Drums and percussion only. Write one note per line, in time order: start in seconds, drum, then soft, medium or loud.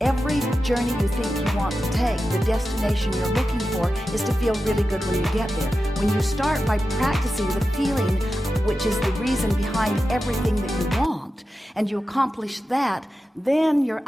0.06 kick loud
0.06 closed hi-hat medium
0.06 shaker medium
0.18 closed hi-hat medium
0.18 shaker soft
0.29 open hi-hat loud
0.29 low conga medium
0.41 closed hi-hat medium
0.41 shaker medium
0.53 kick loud
0.53 closed hi-hat medium
0.53 shaker medium
0.65 closed hi-hat medium
0.65 shaker soft
0.76 open hi-hat loud
0.89 closed hi-hat medium
0.89 shaker medium
1.00 kick loud
1.00 closed hi-hat medium
1.00 shaker medium
1.12 closed hi-hat medium
1.12 shaker soft
1.24 open hi-hat loud
1.36 closed hi-hat medium
1.36 shaker medium
1.47 kick loud
1.47 clap loud
1.47 closed hi-hat medium
1.47 shaker medium
1.60 closed hi-hat medium
1.60 low conga medium
1.60 shaker soft
1.71 open hi-hat loud
1.83 closed hi-hat medium
1.83 low conga medium
1.83 shaker medium
1.94 kick loud
1.94 closed hi-hat medium
1.94 shaker medium
2.07 closed hi-hat medium
2.07 shaker soft
2.18 open hi-hat loud
2.18 low conga medium
2.30 closed hi-hat medium
2.30 shaker medium
2.42 kick loud
2.42 closed hi-hat medium
2.42 shaker medium
2.54 closed hi-hat medium
2.54 shaker soft
2.65 open hi-hat medium
2.78 closed hi-hat medium
2.78 shaker medium
2.89 kick loud
2.89 closed hi-hat medium
2.89 shaker medium
3.01 closed hi-hat medium
3.01 shaker soft
3.13 open hi-hat loud
3.25 closed hi-hat medium
3.25 low conga medium
3.25 shaker medium
3.36 kick loud
3.36 clap loud
3.36 closed hi-hat medium
3.36 shaker medium
3.48 closed hi-hat medium
3.48 shaker soft
3.60 open hi-hat loud
3.72 closed hi-hat medium
3.72 shaker medium
3.83 kick loud
3.83 closed hi-hat medium
3.83 shaker medium
3.96 closed hi-hat medium
3.96 shaker soft
4.07 open hi-hat loud
4.07 low conga medium
4.19 closed hi-hat medium
4.19 shaker medium
4.30 kick loud
4.30 closed hi-hat medium
4.30 shaker medium
4.43 closed hi-hat medium
4.43 shaker soft
4.54 open hi-hat medium
4.66 closed hi-hat medium
4.66 shaker medium
4.78 kick loud
4.78 closed hi-hat soft
4.78 shaker medium
4.90 closed hi-hat medium
4.90 shaker soft
5.02 open hi-hat loud
5.14 closed hi-hat medium
5.14 shaker medium
5.25 kick loud
5.25 clap loud
5.25 closed hi-hat medium
5.25 shaker medium
5.37 closed hi-hat medium
5.37 low conga medium
5.37 shaker soft
5.49 open hi-hat medium
5.61 closed hi-hat medium
5.61 low conga medium
5.61 shaker medium
5.72 kick loud
5.72 closed hi-hat medium
5.72 shaker medium
5.84 closed hi-hat medium
5.84 shaker soft
5.96 open hi-hat loud
5.96 low conga medium
6.08 closed hi-hat medium
6.08 shaker medium
6.20 kick loud
6.20 closed hi-hat medium
6.20 shaker medium
6.32 closed hi-hat medium
6.32 shaker soft
6.43 open hi-hat medium
6.55 closed hi-hat medium
6.55 shaker medium
6.67 kick loud
6.67 closed hi-hat medium
6.67 shaker medium
6.79 closed hi-hat medium
6.79 shaker soft
6.91 open hi-hat loud
7.02 closed hi-hat medium
7.02 low conga loud
7.02 shaker medium
7.14 kick loud
7.14 clap loud
7.14 closed hi-hat medium
7.14 shaker medium
7.26 closed hi-hat medium
7.26 shaker soft
7.38 open hi-hat medium
7.50 closed hi-hat medium
7.50 shaker medium
7.61 kick loud
7.61 closed hi-hat medium
7.61 shaker medium
7.74 closed hi-hat medium
7.74 shaker soft
7.85 open hi-hat loud
7.85 low conga medium
7.97 closed hi-hat medium
7.97 shaker medium
8.09 kick loud
8.09 closed hi-hat medium
8.09 shaker medium
8.20 closed hi-hat medium
8.20 shaker soft
8.32 open hi-hat medium
8.45 closed hi-hat medium
8.45 shaker medium
8.56 kick loud
8.56 closed hi-hat medium
8.56 shaker medium
8.68 closed hi-hat medium
8.68 shaker soft
8.80 open hi-hat loud
8.92 closed hi-hat medium
8.92 shaker medium
9.03 kick loud
9.03 clap loud
9.03 closed hi-hat medium
9.03 shaker medium
9.15 closed hi-hat medium
9.15 low conga loud
9.15 shaker soft
9.27 open hi-hat medium
9.39 closed hi-hat medium
9.39 low conga medium
9.39 shaker medium
9.50 kick loud
9.50 closed hi-hat medium
9.50 shaker medium
9.63 closed hi-hat medium
9.63 shaker soft
9.74 open hi-hat loud
9.74 low conga medium
9.86 closed hi-hat medium
9.86 shaker medium
9.98 kick loud
9.98 closed hi-hat medium
9.98 shaker medium
10.09 closed hi-hat medium
10.09 shaker soft
10.21 open hi-hat medium
10.33 closed hi-hat medium
10.33 shaker medium
10.45 kick loud
10.45 closed hi-hat medium
10.45 shaker medium
10.57 closed hi-hat medium
10.57 shaker soft
10.69 open hi-hat loud
10.81 closed hi-hat medium
10.81 low conga loud
10.81 shaker medium
10.92 kick loud
10.92 clap loud
10.92 closed hi-hat medium
10.92 shaker medium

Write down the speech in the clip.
Every journey you think you want to take, the destination you're looking for is to feel really good when you get there. When you start by practicing the feeling which is the reason behind everything that you want, and you accomplish that, then you're